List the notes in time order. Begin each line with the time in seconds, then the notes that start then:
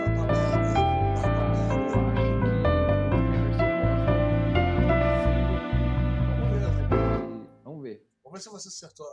Already playing: C3 G3 A3 C4 E4 C5 E5
0.07 A1
0.29 A1 D4 D5
0.52 A1 E4 E5
0.75 E1 G4 G5
1.01 G1
1.23 A1 D4 D5
1.47 A1
1.70 C4 C5
1.93 A1 G3 B3 C4 C5
2.17 A1 C4 C5
2.41 A1 B3 B4
2.65 E1 D4 D5
2.89 G1 D4 D5
3.12 A1 F3 C4 D4 E4 C5
3.36 A1
3.59 E4 E5
3.83 A1
4.07 A1 F3 C4 D4 E4 D5
4.31 A1
4.54 F1 F4 F5
4.77 B1 F3 B3 D4
4.89 E4 E5
5.01 D4 D5
5.25 B1
5.73 B1
5.97 B1
6.20 B1
6.44 B1
6.67 G1
6.90 A1 A2 E3 B3 C4 E4 G4 A4 C5